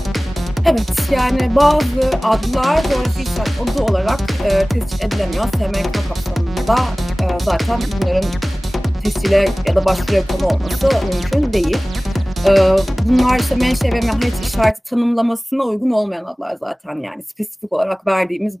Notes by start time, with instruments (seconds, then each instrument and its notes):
0.05 analog synth bass F#1, acid bass G3, closed hi-hat
0.15 acid bass F#3, kick, snare, closed hi-hat
0.26 analog synth bass F#1, acid bass F#3
0.36 analog synth bass F#1, acid bass F3, open hi-hat, high bongo
0.46 analog synth bass F#1, acid bass F#3, closed hi-hat
0.57 acid bass G3, kick, closed hi-hat
0.67 analog synth bass A#1, acid bass F#3, high bongo
0.78 analog synth bass A#1, acid bass F#3, open hi-hat
0.88 analog synth bass A#1, acid bass F#3, closed hi-hat
0.98 acid bass F#3, kick, snare, closed hi-hat
1.09 analog synth bass F#1, acid bass F#3, high bongo
1.19 analog synth bass F#1, acid bass C#4, open hi-hat
1.29 analog synth bass F#1, acid bass G3, closed hi-hat
1.40 acid bass F#3, kick, closed hi-hat, high bongo
1.50 analog synth bass F#1, acid bass F#3
1.60 analog synth bass F#1, acid bass F3, open hi-hat
1.71 analog synth bass G1, acid bass F#3, closed hi-hat
1.81 acid bass G3, kick, snare, closed hi-hat, high bongo
1.91 analog synth bass F#1, acid bass F#3
2.02 analog synth bass F#1, acid bass F#3, open hi-hat
2.12 analog synth bass F#1, acid bass F#3, closed hi-hat, high bongo
2.22 acid bass F#3, closed hi-hat
2.33 analog synth bass F#1, acid bass F#3, snare
2.43 analog synth bass F#1, acid bass G4, open hi-hat
2.53 analog synth bass F#1, acid bass F#3, closed hi-hat, high bongo
2.64 acid bass F3, snare, closed hi-hat
2.74 analog synth bass F#1, acid bass F#3, snare
2.84 analog synth bass F#1, acid bass G3, open hi-hat, high bongo
2.91 analog synth bass F#1, acid bass F#4, snare, closed hi-hat
3.05 acid bass F#3, kick, closed hi-hat, crash
3.15 analog synth bass F#1, acid bass F#3
3.26 analog synth bass F#1, acid bass F3, open hi-hat
3.36 analog synth bass F#1, acid bass F#3, closed hi-hat, high bongo
3.46 acid bass G3, kick, snare, closed hi-hat
3.57 analog synth bass F#1, acid bass F#3
3.67 analog synth bass F#1, acid bass F#3, open hi-hat, high bongo
3.77 analog synth bass F#1, acid bass F#3, closed hi-hat
3.88 acid bass A#3, kick, closed hi-hat
3.98 analog synth bass A#1, acid bass F#3
4.08 analog synth bass A#1, acid bass C#4, open hi-hat, high bongo
4.19 analog synth bass A#1, acid bass G3, closed hi-hat
4.29 acid bass F#3, kick, snare, closed hi-hat
4.40 analog synth bass F#1, acid bass F#3, high bongo
4.50 analog synth bass F#1, acid bass F3, open hi-hat
4.60 analog synth bass F#1, acid bass F#3, closed hi-hat
4.71 acid bass G3, kick, closed hi-hat
4.81 analog synth bass F#1, acid bass F#3, high bongo
4.91 analog synth bass F#1, acid bass F#3, open hi-hat
5.02 analog synth bass G1, acid bass F#3, closed hi-hat
5.12 acid bass A#3, kick, snare, closed hi-hat, high bongo
5.22 analog synth bass F#1, acid bass F#3
5.33 analog synth bass F#1, acid bass C#4, open hi-hat
5.43 analog synth bass F#1, acid bass G3, closed hi-hat
5.53 acid bass F#3, kick, closed hi-hat, high bongo
5.64 analog synth bass F#1, acid bass F#3
5.74 analog synth bass F#1, acid bass F3, open hi-hat
5.84 analog synth bass F#1, acid bass F#3, closed hi-hat, high bongo
5.95 acid bass G3, kick, snare, closed hi-hat
6.05 analog synth bass G1, acid bass F#3
6.15 analog synth bass F#1, acid bass F#3, open hi-hat
6.26 analog synth bass F#1, acid bass F#3, closed hi-hat, high bongo
6.36 acid bass A#3, kick, closed hi-hat
6.46 analog synth bass F#1, acid bass F#3
6.57 analog synth bass F#1, acid bass C#4, open hi-hat, high bongo
6.67 analog synth bass F#1, acid bass G3, closed hi-hat
6.77 acid bass F#3, kick, snare, closed hi-hat
6.88 analog synth bass F#1, acid bass F#3
6.98 analog synth bass F#1, acid bass F3, open hi-hat, high bongo
7.08 analog synth bass F#1, acid bass F#3, closed hi-hat
7.19 acid bass G3, kick, closed hi-hat
7.29 analog synth bass A#1, acid bass F#3, high bongo
7.40 analog synth bass A#1, acid bass F#3, open hi-hat
7.50 analog synth bass A#1, acid bass F#3, closed hi-hat
7.60 acid bass A#3, kick, snare, closed hi-hat
7.71 analog synth bass F#1, acid bass F#3, high bongo
7.81 analog synth bass F#1, acid bass C#4, open hi-hat
7.91 analog synth bass F#1, acid bass G3, closed hi-hat
8.02 acid bass F#3, kick, closed hi-hat, high bongo
8.12 analog synth bass F#1, acid bass F#3
8.22 analog synth bass F#1, acid bass F3, open hi-hat
8.33 analog synth bass G1, acid bass F#3, closed hi-hat
8.43 acid bass G3, kick, snare, closed hi-hat, high bongo
8.53 analog synth bass F#1, acid bass F#3
8.64 analog synth bass F#1, acid bass F#3, open hi-hat
8.74 analog synth bass F#1, acid bass F#3, closed hi-hat, high bongo
8.84 acid bass A#3, kick, closed hi-hat
8.95 analog synth bass F#1, acid bass F#3
9.05 analog synth bass F#1, acid bass F#4, open hi-hat
9.15 analog synth bass F#1, acid bass F#3, closed hi-hat, high bongo
9.26 acid bass F#3, kick, snare, closed hi-hat
9.36 analog synth bass G1, acid bass C#4
9.46 analog synth bass F#1, acid bass A#3, open hi-hat, high bongo
9.57 analog synth bass F#1, acid bass F#3, closed hi-hat
9.67 acid bass F#3, kick, closed hi-hat
9.77 analog synth bass F#1, acid bass F#3
9.88 analog synth bass F#1, acid bass F3, open hi-hat
9.98 analog synth bass F#1, acid bass F#3, closed hi-hat, high bongo
10.09 acid bass G3, kick, snare, closed hi-hat
10.19 analog synth bass F#1, acid bass F#3
10.29 analog synth bass F#1, acid bass F#3, open hi-hat, high bongo
10.40 analog synth bass F#1, acid bass C#4, closed hi-hat
10.50 acid bass A#3, kick, closed hi-hat
10.60 analog synth bass A#1, acid bass F#3
10.71 analog synth bass A#1, acid bass C#4, open hi-hat, high bongo
10.81 analog synth bass A#1, acid bass G3, closed hi-hat
10.91 acid bass F#3, kick, snare, closed hi-hat
11.02 analog synth bass F#1, acid bass F#3, high bongo
11.12 analog synth bass F#1, acid bass F3, open hi-hat
11.22 analog synth bass F#1, acid bass F#3, closed hi-hat
11.33 acid bass G3, kick, closed hi-hat
11.43 analog synth bass F#1, acid bass F#3, high bongo
11.53 analog synth bass F#1, acid bass F#3, open hi-hat
11.64 analog synth bass G1, acid bass C#4, closed hi-hat
11.74 acid bass A#3, kick, snare, closed hi-hat, high bongo
11.84 analog synth bass F#1, acid bass F#3
11.95 analog synth bass F#1, acid bass C#4, open hi-hat
12.05 analog synth bass F#1, acid bass G3, closed hi-hat
12.15 acid bass F#3, kick, closed hi-hat, high bongo
12.26 analog synth bass F#1, acid bass F#3
12.36 analog synth bass F#1, acid bass F3, open hi-hat
12.46 analog synth bass F#1, acid bass F#3, closed hi-hat, high bongo
12.57 acid bass G3, kick, snare, closed hi-hat
12.67 analog synth bass G1, acid bass F#3
12.78 analog synth bass F#1, acid bass F#3, open hi-hat
12.88 analog synth bass F#1, acid bass C#4, closed hi-hat, high bongo
12.98 acid bass A#3, kick, closed hi-hat
13.09 analog synth bass F#1, acid bass F#3
13.19 analog synth bass F#1, acid bass C#4, open hi-hat, high bongo
13.29 analog synth bass F#1, acid bass G3, closed hi-hat
13.40 acid bass F#3, kick, snare, closed hi-hat
13.50 analog synth bass F#1, acid bass F#3
13.60 analog synth bass F#1, acid bass F3, open hi-hat, high bongo
13.71 analog synth bass F#1, acid bass F#3, closed hi-hat
13.81 acid bass G3, kick, closed hi-hat
13.91 analog synth bass A#1, acid bass F#3, high bongo
14.02 analog synth bass A#1, acid bass F#3, open hi-hat
14.12 analog synth bass A#1, acid bass C#4, closed hi-hat
14.22 acid bass A#3, kick, snare, closed hi-hat
14.33 analog synth bass F#1, acid bass F#3, high bongo
14.43 analog synth bass F#1, acid bass C#4, open hi-hat
14.53 analog synth bass F#1, acid bass G3, closed hi-hat
14.64 acid bass F#3, kick, closed hi-hat, high bongo